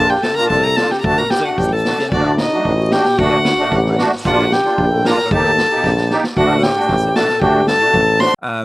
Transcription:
Already playing: A#1 A#3 D4 F4 A5
0.08 G4 G5, snare
0.22 A4 A5, snare
0.36 A#3 D4 F4 A#4 A#5, snare
0.49 C2 A4 A5, kick, snare
0.64 A#5
0.76 A#3 D4 F4 A4 A5, snare
0.91 G4 G5, snare
1.00 D2 A#5, kick
1.04 A3 D4 F#4 A4 A5
1.17 A#4 A#5, snare
1.30 G4 G5, snare
1.44 A3 D4 F#4 F#5
1.57 A1 G4 G5, kick, snare
1.72 A4 A5
1.85 A3 D4 F#4, snare
1.99 snare
2.11 D2 A3 D4 F#4 D5, kick
2.38 D#4 D#5, snare
2.52 A3 D4 F#4
2.65 A1, kick
2.78 F#4
2.91 A3 D4 F#4 G4 G5, snare
3.05 snare
3.17 D2 A3 D4 F#4 F#5, kick
3.45 snare
3.58 A3 D4 F#4
3.71 A1 G4, kick, snare
3.86 snare
3.98 A3 D4 F#4, snare
4.12 snare
4.25 A#1 A#3 D4 F4 F#4 F#5, kick
4.39 snare
4.52 G4 G5, snare
4.65 A#3 D4 F4, snare
4.78 A#1, kick
4.91 A4
5.05 A#3 D4 F4 A#4 A#5, snare
5.18 snare
5.31 D#2 A#3 D#4 G4 A4 A5, kick
5.45 snare
5.58 snare
5.71 A#3 D#4 G4
5.84 A#1, kick, snare
5.97 snare
6.10 A#3 D#4 G4, snare
6.24 snare
6.36 D2 A3 D4 F#4 F#5, kick
6.63 G4 G5, snare
6.75 A3 D4 F#4
6.89 A1, kick, snare
7.04 G4
7.15 A3 D4 F#4 A4 A5, snare
7.29 snare
7.41 D2 A3 D4 F#4 G4 G5, kick
7.67 A4 A5, snare
7.81 A3 D4 F#4, snare
7.93 A1, kick
8.20 A3 D4 F#4 C5 C6, snare

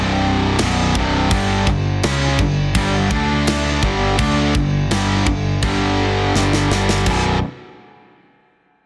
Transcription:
Already playing: C1 C2 G2 C3
0.59 B0 B1 F#2 B2, snare, crash
0.95 C1 C2 G2 C3, kick
1.31 G1 G2 D3 G3, kick, crash
1.67 G1 G2 D3, kick
2.03 C#2 C#3 G#3 C#4, snare, crash
2.39 G1 G2 D3, kick
2.75 G1 G2 D3 G3, kick, crash
3.11 D2 D3 A3 D4, kick
3.47 snare, crash
3.83 G1 G2 D3 G3, kick
4.18 D2 D3 A3 D4, kick, crash
4.55 G1 G2 D3, kick
4.90 G1 G2 D3 G3, snare, crash
5.27 G1 G2 D3, kick
5.62 G1 G2 D3 G3, kick, crash
6.35 G1 G2 D3 G3, snare
6.53 snare
6.70 G1 G2 D3 G3, snare
6.89 snare
7.06 B0 B1 F#2 B2, kick, crash

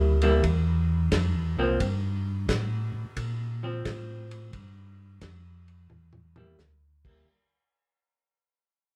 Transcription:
Already playing: D2 G3 A#3 E4
0.22 G3 A#3 E4, ride
0.43 E2, kick, ride
1.12 F2, kick, snare, hi-hat pedal, ride
1.34 E2
1.57 C2 F3 A#3 C4
1.80 G2, kick, ride
2.48 A2, kick, snare, hi-hat pedal, ride
2.94 A2
3.17 A#2, kick, ride
3.63 F3 C4
3.85 A2, kick, snare, hi-hat pedal, ride
4.31 ride
4.53 G2, kick, ride
5.21 F2, kick, snare, hi-hat pedal, ride
5.68 ride
5.90 E2, mid tom
6.13 mid tom
6.36 G3 A#3 E4, mid tom
6.58 D2, snare, hi-hat pedal
7.05 G3 A#3 E4, kick, crash

